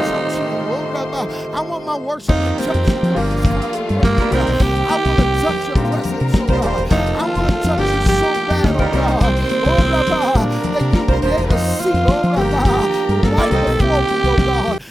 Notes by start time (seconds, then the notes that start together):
Already playing: D#3 A3 C4 D#4 F4 G4 C5 D#5 C6
0.00 G3 G#3 C4 F4 A4
0.06 A3
2.28 F2 D#3 F3 A#3 C4 D#4 F4 G4 G5, kick, crash, muted conga
2.32 C4 A#4
2.45 closed hi-hat
2.58 C4, closed hi-hat, muted conga
2.74 F2, closed hi-hat
2.88 kick, snare, high conga
3.03 F3, closed hi-hat
3.14 G1 F3 G3 A#3 D4 F4 G4 F5, open hi-hat
3.31 closed hi-hat
3.45 kick, closed hi-hat, muted conga, low conga
3.62 closed hi-hat
3.73 A3, closed hi-hat
3.89 G2, closed hi-hat
4.02 G2 A#3, kick, snare, high conga
4.18 G3 F4 A#4, kick, closed hi-hat, high conga
4.30 C2 D#3 G3 A#3 C4 D#4 G4 A#4 G5, closed hi-hat
4.34 G4
4.47 B1, closed hi-hat
4.60 C2 G4, kick, closed hi-hat, muted conga
4.75 closed hi-hat
4.89 closed hi-hat, muted conga
5.05 C2, closed hi-hat
5.18 C2, kick, snare, high conga
5.34 closed hi-hat
5.47 open hi-hat, low conga
5.62 closed hi-hat
5.75 A#2 D3 G3 A#3 C4 D#4 A#4 A#5, kick, closed hi-hat, muted conga
5.84 F4
5.92 closed hi-hat
6.04 closed hi-hat, low conga
6.20 C3, closed hi-hat
6.33 kick, snare, high conga
6.47 C2 G3 F4 C5, kick, closed hi-hat, high conga
6.62 D#1 G3 F4 C5, closed hi-hat
6.78 E1, closed hi-hat
6.91 F1 D#3 F3 A#3 C4 D#4 E4 F4 A4 A5, kick, closed hi-hat, muted conga
6.99 F4
7.07 closed hi-hat
7.19 F4, closed hi-hat, muted conga
7.35 F1, closed hi-hat
7.49 kick, snare, high conga
7.64 F2, closed hi-hat
7.77 G1 F3 G3 A3 D4 G4 G5, open hi-hat
7.85 A#3
7.92 snare, closed hi-hat
8.06 G4, kick, closed hi-hat, muted conga, low conga
8.23 closed hi-hat
8.35 closed hi-hat, muted conga
8.50 F2, closed hi-hat
8.64 D2 D#4, kick, snare, high conga
8.78 G3 F4 A#4, kick, closed hi-hat, high conga
8.91 C2 D#3 G3 A#3 C4 D#4 G4 A#4 C5 C6, closed hi-hat
9.08 closed hi-hat
9.21 C2 C4, kick, closed hi-hat, muted conga
9.37 closed hi-hat
9.49 closed hi-hat, muted conga
9.65 C2, closed hi-hat
9.78 C2, kick, snare, high conga
9.94 closed hi-hat
10.07 closed hi-hat, low conga
10.22 snare, closed hi-hat
10.34 A#2 D3 G3 A#3 C4 D4 F4 G4 A#4 A#5, kick, closed hi-hat, muted conga
10.52 closed hi-hat
10.64 closed hi-hat, muted conga, low conga
10.80 C3, closed hi-hat
10.93 kick, snare, high conga
11.08 C2 G3 F4 C5, kick, closed hi-hat, high conga
11.21 D#1 F3 D#4 C5, closed hi-hat
11.37 E1, closed hi-hat
11.50 F2 D#3 F3 A#3 C4 D#4 F4 C5 C6, kick, closed hi-hat, muted conga
11.66 closed hi-hat
11.79 F4, closed hi-hat, muted conga
11.94 F2, closed hi-hat
12.08 kick, snare, high conga
12.23 F3, closed hi-hat
12.36 G1 F3 G3 A3 D4 G4 A#4 A#5, open hi-hat
12.44 A#3
12.51 snare, closed hi-hat
12.65 G4, kick, closed hi-hat, muted conga, low conga
12.83 closed hi-hat
12.94 closed hi-hat
13.09 G2, closed hi-hat
13.23 G2 A4, kick, snare, high conga
13.37 A#3 G4 D5, kick, closed hi-hat, high conga
13.50 C2 D#3 G3 A#3 C4 G4 A#4 D#5 G5, closed hi-hat
13.66 B1, closed hi-hat
13.80 C2 G4, kick, closed hi-hat, muted conga
13.95 closed hi-hat
14.08 closed hi-hat, muted conga
14.24 C2, closed hi-hat
14.38 C2, kick, snare, high conga
14.53 closed hi-hat
14.66 open hi-hat, low conga